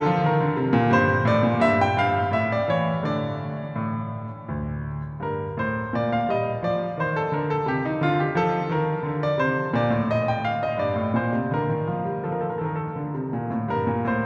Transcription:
Already playing: D4 A4
0.06 F3
0.24 D#3 A#4
0.41 D3
0.57 C3
0.73 A#2
0.90 G2 G4 C5
1.25 A2 D5
1.43 A#2
1.60 G2 E5
1.81 G5
1.97 G2 F5
2.31 A2 E5
2.52 D5
2.68 E3 C#5
3.03 D3 A3 D4 D5
3.76 A2
4.48 D2
5.20 G2 A#4
5.57 A2 C5
5.93 A#2 D5
6.12 F5
6.28 G3 D#5
6.62 F3 D5
6.98 D#3 C5
7.16 A4
7.32 D3 A#4
7.50 A4
7.66 C3 G4
7.85 D#4
8.01 D3 F4
8.20 G4
8.35 F3 A4
8.69 D#3 A#4
9.03 D3
9.23 D5
9.38 C3 C5
9.73 A#2 D5
9.90 A2
10.11 D#5
10.28 G5
10.45 F5
10.63 D#5
10.77 G2 D5
10.96 A2
11.14 A#2 C5
11.33 C3
11.51 D3 A#4
11.69 D#3
11.87 F3
12.05 G3
12.24 F3 A4
12.32 A#4
12.41 A4
12.50 A#4
12.58 D#3 A4
12.65 A#4
12.76 A4
12.96 D3
13.14 C3
13.33 A#2
13.50 A2
13.68 G2 A#4
13.87 A#2
14.05 A2 C5

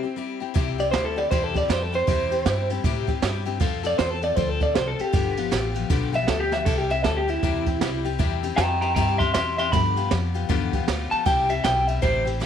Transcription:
Already playing: C4
0.03 C4 E4 G4
0.16 G3 C4 E4 G4
0.40 C4 E4 G4
0.54 C2 C3 G3 C4 E4 G4, kick, ride
0.78 C4 E4 G4 D5, ride
0.91 D2 G3 C4 E4 G4 C5, snare, ride
1.05 A4
1.16 C4 E4 G4 D5, ride
1.31 E2 C3 G3 C4 E4 G4 C5, kick, ride
1.44 A4
1.54 C4 E4 G4 D5, kick, ride
1.68 F2 G3 C4 E4 G4 C5, snare, ride
1.83 A4
1.92 C4 E4 G4 C5, ride
2.07 E2 C3 G3 C4 E4 G4, kick, ride
2.31 C4 E4 G4, ride
2.46 G2 G3 C4 E4 G4, snare, ride
2.70 C4 E4 G4, ride
2.84 A2 C3 G3 C4 E4 G4, kick, ride
3.07 C4 E4 G4, kick, ride
3.22 G2 G3 C4 E4 G4, snare, ride
3.46 C4 E4 G4, ride
3.60 F2 F3 C4 F4 A4, kick, ride
3.83 C4 F4 A4 D5, ride
3.98 E2 F3 C4 F4 A4 C5, snare, ride
4.11 A4
4.21 C4 F4 A4 D5, ride
4.36 D2 F3 C4 F4 A4 C5, kick, ride
4.49 A4
4.60 C4 F4 A4 D5, kick, ride
4.75 C2 F3 C4 F4 A4 C5, snare, ride
4.88 A4
4.99 C4 F4 G4 A4, muted upright bass stroke, ride
5.13 G1 G2 D3 F3 B3 F4 G4, kick, ride
5.37 F3 B3 F4 G4, ride
5.51 A1 F3 B3 F4 G4, snare, ride
5.75 F3 B3 F4 G4, ride
5.90 B1 G2 D3 F3 B3 F4 G4, kick, ride
6.12 F3 B3 F4 G4 E5, ride
6.27 D2 F3 B3 F4 G4 A4, snare, ride
6.40 G4
6.51 F3 B3 F4 G4 E5, snare
6.65 C2 C3 G3 C4 E4 G4 A4, kick, crash, ride
6.78 G4
6.90 C4 E4 G4 E5, ride
7.04 D2 G3 C4 E4 G4 A4, snare, ride
7.17 G4
7.28 C4 E4 G4, ride
7.43 E2 C3 G3 C4 E4 G4, kick, ride
7.66 C4 E4 G4, kick, ride
7.81 C2 G3 C4 E4 G4, snare, ride
8.05 C4 E4 G4, ride
8.19 E2 C3 G3 C4 E4 G4, kick, ride
8.43 C4 E4 G4, ride
8.56 F2 G3 C4 E4 G4 G5 A#5, snare, ride
8.81 C4 E4 G4 G5 A#5, ride
8.95 G2 C3 G3 C4 E4 G4 G5 A#5, kick, ride
9.18 E4 G4 E5 C6, kick, ride
9.22 C4
9.34 E2 G3 C4 E4 G4 E5 C6, snare, ride
9.58 C4 E4 G4 E5 C6, ride
9.72 G2 D3 F3 B3 F4 G4 B5, kick, ride
9.96 F3 B3 F4 G4, ride
10.11 F2 F3 B3 F4 G4, snare, ride
10.34 F3 B3 F4 G4, ride
10.49 E2 G2 D3 F3 B3 F4 G4, kick, ride
10.73 F3 B3 F4 G4, kick, ride
10.87 D2 F3 B3 F4 G4, snare, ride
11.11 F3 B3 F4 G4 A5, muted upright bass stroke, ride
11.25 C2 C3 G3 C4 E4 G4 G5, kick, ride
11.49 C4 E4 G4 E5, ride
11.64 B1 G3 C4 E4 G4 G5, snare, ride
11.87 C4 E4 G4 E5, ride
12.02 A1 C3 G3 C4 E4 G4 C5, kick, ride
12.25 C4 E4 G4, ride
12.40 G1 G3 C4 E4 G4, snare

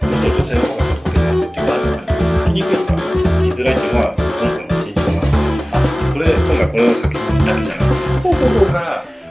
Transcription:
0.01 D2 E4 F#4 C5, kick, closed hi-hat
0.12 D2 E4 F#4 C5, closed hi-hat
0.27 kick, closed hi-hat
0.37 D3, muted overdriven electric guitar stroke, closed hi-hat
0.54 E4 F#4 C5, kick, closed hi-hat
0.63 muted overdriven electric guitar stroke, snare
0.78 D3 E4 F#4 C5, kick, closed hi-hat
0.90 muted overdriven electric guitar stroke, kick, snare, open hi-hat
1.05 D#2, muted overdriven electric guitar stroke, snare, closed hi-hat
1.16 E2 F#4 A4 D5, kick, closed hi-hat
1.31 muted overdriven electric guitar stroke, closed hi-hat
1.41 muted overdriven electric guitar stroke, closed hi-hat
1.58 D2 F#4 A4 E5, snare, closed hi-hat
1.67 F#4 A4 D5, snare
1.83 D2, closed hi-hat
1.93 muted overdriven electric guitar stroke, open hi-hat
2.08 E2 F#4 A4 E5, kick, closed hi-hat
2.18 E2 F#4 A4 D5, kick, closed hi-hat
2.36 kick, closed hi-hat
2.45 E3, muted overdriven electric guitar stroke, kick, closed hi-hat
2.61 F#4 A4 D5, closed hi-hat
2.73 snare
2.88 E3, muted overdriven electric guitar stroke, kick, closed hi-hat
2.98 F#4 A4 D5, snare, open hi-hat
3.13 D#2, muted overdriven electric guitar stroke, snare, closed hi-hat
3.24 E2 F#4 A4 D5, kick, closed hi-hat
3.40 muted overdriven electric guitar stroke, closed hi-hat
3.50 muted overdriven electric guitar stroke, closed hi-hat
3.66 D2 F#4 A4 E5, snare, closed hi-hat
3.76 F#4 A4 D5, snare
3.91 D2, closed hi-hat
4.02 muted overdriven electric guitar stroke, closed hi-hat
4.17 E2 F#4 A4 D5, kick, closed hi-hat
4.29 F#4 A4 D5
4.44 E3
4.55 muted overdriven electric guitar stroke
4.70 E3 F#4 A4 D5
4.81 muted overdriven electric guitar stroke
4.96 E2 F#4 A4 D5, snare
5.07 E2, muted overdriven electric guitar stroke, snare
5.22 C#2, muted overdriven electric guitar stroke, snare
5.32 D2 E4 F#4 C5, kick, crash
5.48 muted overdriven electric guitar stroke
5.59 muted overdriven electric guitar stroke, closed hi-hat
5.74 C2 E4 F#4 D5, snare, closed hi-hat
5.84 E4 F#4 C5, snare
6.00 C2
6.11 muted overdriven electric guitar stroke, closed hi-hat
6.25 E2 E4 F#4 D5, kick, closed hi-hat
6.36 E2 E4 F#4 C5, kick, closed hi-hat
6.51 kick
6.62 D3, muted overdriven electric guitar stroke, kick, closed hi-hat
6.78 E4 F#4 C5, closed hi-hat
6.87 snare
7.02 D3, muted overdriven electric guitar stroke, kick, closed hi-hat
7.14 E4 F#4 C5, snare, open hi-hat
7.29 C#2, muted overdriven electric guitar stroke, snare, closed hi-hat
7.39 D2 E4 F#4 C5, kick, closed hi-hat
7.55 muted overdriven electric guitar stroke, closed hi-hat
7.65 muted overdriven electric guitar stroke, closed hi-hat
7.80 C2 E4 F#4 D5, snare, closed hi-hat
7.90 E4 F#4 C5, snare
8.06 C2
8.17 muted overdriven electric guitar stroke, open hi-hat
8.32 D2 E4 F#4 C5, kick, closed hi-hat
8.43 D2 E4 F#4 C5, closed hi-hat
8.58 kick, closed hi-hat
8.68 D3, muted overdriven electric guitar stroke, closed hi-hat

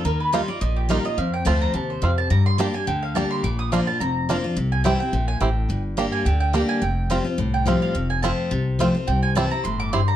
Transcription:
0.05 D#2 D#3 A#4
0.20 B4
0.32 D#3 G3 A#3 D#4 F4 C5
0.48 D#4 F4 D5
0.61 A#1 A#2 D#5
0.76 G4
0.89 D#3 G3 A#3 D#4 F4 A#4
1.05 D#4 F4 D#5
1.17 F2 F5
1.34 G5
1.45 D2 F3 A3 C4 F4 A5
1.61 A#5
1.74 D#2 C3 A5
1.90 C5
2.02 F2 C4 F4 F5
2.18 A5
2.30 G2 A#5
2.46 C6
2.58 G3 A#3 D4 G4 A5
2.74 D4 G4 G#5
2.87 D2 D3 G5
3.03 F5
3.15 G3 A#3 D4 G4 A5
3.31 C6
3.43 A#1 A#2 D6
3.59 D#6
3.72 F3 A#3 D4 F4 C6
3.87 D4 F4 A5
4.00 F1 F2 A#5
4.29 F3 A#3 D4 F4
4.44 D4 F4
4.57 C2 C3
4.72 G#5
4.84 E3 G3 C4 E4 G4 G5
5.00 C4 E4 G5
5.12 A#1 A#2
5.28 G#5
5.40 A1 A2 C4 E4 G4 G5
5.69 G1 G2
5.97 G3 A#3 D4 G4
6.12 G#5
6.25 D2 D3 G5
6.40 G5
6.53 G3 A#3 D4 G4
6.69 G#5
6.82 F1 F2 G5
7.10 F3 G3 C4 F4
7.25 C4 F4
7.38 C2 A2
7.54 G5
7.66 F3 G3 C4 F4 F5
7.82 F5
7.95 F1 F2
8.10 G#5
8.22 F3 A3 C4 F4 A5
8.51 C2 C3
8.79 F3 A3 C4 F4
8.95 C4 F4
9.07 C2 C3 G5
9.23 G#5
9.35 E3 G3 C4 E4 G4 A5
9.51 C4 E4 A#5
9.64 G1 A2 C6
9.80 D6
9.93 G2 C4 E4 G4 C6
10.08 A#5

